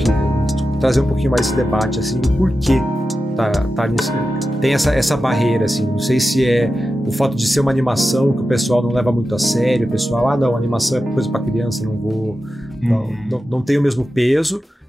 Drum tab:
HH |xxxxxx|xxxxxx|------|------|
SD |---r--|---r--|------|------|
BD |o----o|o-o--o|------|------|

HH |------|
SD |------|
BD |------|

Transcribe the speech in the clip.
que trazer um pouquinho mais esse debate, assim, o porquê tá, tá nesse, tem essa, essa barreira, assim. Não sei se é o fato de ser uma animação que o pessoal não leva muito a sério, o pessoal, ah, não, animação é coisa para criança, não vou. Uhum. Não, não, não, tem o mesmo peso.